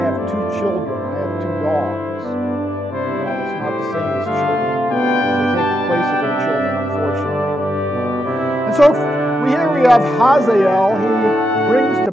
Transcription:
Already playing: G2 C4 E4 C5
0.18 F2 A3 F4 D5
0.53 A2
0.86 G2 G3 E4 C5
1.19 F3
1.54 E3
1.89 D3
2.23 G2 B3 D4 D5
2.57 D4
2.91 C3 G3 E4 C5
3.26 B2 G5
3.59 A2 G3 G4 C5
3.93 G2 E5
4.25 D3 A3 F4 F5
4.57 C3 A3
4.90 B2 B3 D4 G5
5.23 G2 B3
5.56 B2 G3 A5
5.89 B2 G5
6.23 C3 G3 E5
6.57 G2 C4
6.90 G2 D4 D5
6.99 E5
7.06 D5
7.24 D3
7.57 G2 G4 D5
7.92 B2
8.25 C3 E4 E5
8.59 E5
8.91 D3 D4 F#5
9.26 F#5
9.57 E3 F#4 D5
9.90 D3
10.23 B2 G4 D5
10.57 G5
10.89 A2 D3 A4 F#5
11.23 A3
11.56 A2 D3 F#4
11.88 F#3

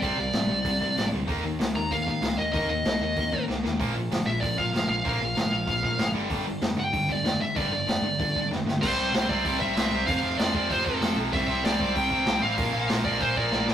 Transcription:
0.00 C2 C3 G3 C4 D5, kick, open hi-hat
0.18 C2 C3 G3
0.33 A1 C3 G3, snare, open hi-hat
0.48 C2 C3 G3
0.65 C2 C3 G3, kick, open hi-hat
0.81 C3 G3, kick
0.96 A1 C3 G3, snare, open hi-hat
1.11 D2 C3 G3
1.27 D#2 D#3 A#3 D#4, kick, open hi-hat
1.43 D#2 D#3 A#3
1.59 C2 D#3 A#3, snare, open hi-hat
1.74 D#2 D#3 A#3 A#5
1.91 D#2 D#3 A#3 F5, kick, open hi-hat
2.07 D#3 A#3, kick
2.21 C2 D#3 A#3, snare, open hi-hat
2.36 D#2 D#3 A#3 D#5
2.52 D#2 D#3 A#3 D#4 D#5, kick, open hi-hat
2.67 D#2 D#3 A#3
2.83 C2 D#3 A#3, snare, open hi-hat
3.00 D#2 D#3 A#3
3.16 D#2 D#3 A#3, kick, open hi-hat
3.32 D#3 A#3, kick
3.48 C2 D#3 A#3, snare
3.64 D#2 D#3 A#3, snare
3.79 A#1 A#2 F3 A#3, kick, open hi-hat
3.96 A#1 A#2 F3
4.11 G1 A#2 F3, snare, open hi-hat
4.26 A#1 A#2 F3 E5
4.41 A#1 A#2 F3 D5, kick, open hi-hat
4.57 A#2 F3 F5, kick
4.72 G1 A#2 F3, snare, open hi-hat
4.89 A#1 A#2 F3 F5
5.04 A#1 A#2 F3 A#3, kick, open hi-hat
5.20 A#1 A#2 F3
5.36 G1 A#2 F3, snare, open hi-hat
5.51 A#1 A#2 F3
5.67 A#1 A#2 F3, kick, open hi-hat
5.83 A#2 F3, kick
5.98 G1 A#2 F3, snare, open hi-hat
6.14 G1 G2 D3 G3
6.30 G1 G2 D3 G3, kick, open hi-hat
6.45 G1 G2 D3
6.61 F1 G2 D3, snare, open hi-hat
6.76 G1 G2 D3 G5
6.92 G1 G2 D3, kick, open hi-hat
7.09 G2 D3 D5, kick
7.23 F1 G2 D3, snare, open hi-hat
7.39 G1 G2 D3 E5
7.55 G1 G2 D3 G3 D5, kick, open hi-hat
7.71 G1 G2 D3
7.87 F1 G2 D3, snare, open hi-hat
8.02 G1 G2 D3
8.19 G1 G2 D3, kick, open hi-hat
8.35 G2 D3, kick
8.50 F1 G2 D3, snare
8.66 G1 G2 D3, snare
8.82 C2 C3 G3 C4 C5, kick, crash
8.97 C2 C3 G3 C4
9.13 C2 C3 G3 C4, snare, open hi-hat
9.29 C2 C3 G3 C4 D5, kick
9.45 C2 C3 G3 C4, kick, open hi-hat
9.60 C2 C3 G3 C4 E5, kick
9.75 C2 C3 G3 C4, snare, open hi-hat
9.91 C2 C3 G3 C4
10.07 F1 F2 C3 F3 F5, kick, open hi-hat
10.22 F1 F2 C3 F3
10.37 F1 F2 C3 F3 D5, snare, open hi-hat
10.54 F1 F2 C3 F3 D5, kick
10.70 F1 F2 C3 F3 C5, kick, open hi-hat
10.86 F1 F2 C3 F3 A4, kick
11.01 F1 F2 C3 F3, snare, open hi-hat
11.17 B1 F2 C3 F3
11.33 C2 C3 G3 C4 E5, kick, open hi-hat
11.48 C2 C3 G3 C4
11.63 C2 C3 G3 C4 D5, snare, open hi-hat
11.80 C2 C3 G3 C4, kick
11.95 C2 C3 G3 C4 G5, kick, open hi-hat
12.11 C2 C3 G3 C4, kick
12.26 C2 C3 G3 C4, snare, open hi-hat
12.42 A1 C3 G3 C4 F5
12.57 A#1 A#2 F3 A#3, kick, open hi-hat
12.74 A#1 A#2 F3 A#3
12.89 A#1 A#2 F3 A#3, snare, open hi-hat
13.04 A#1 A#2 F3 A#3 D5, kick
13.20 A#1 A#2 F3 A#3 C5, kick, open hi-hat
13.35 A#1 A#2 F3 A#3 D5, kick
13.52 A#1 A#2 F3 A#3, snare
13.67 A#1 A#2 F3 A#3, snare

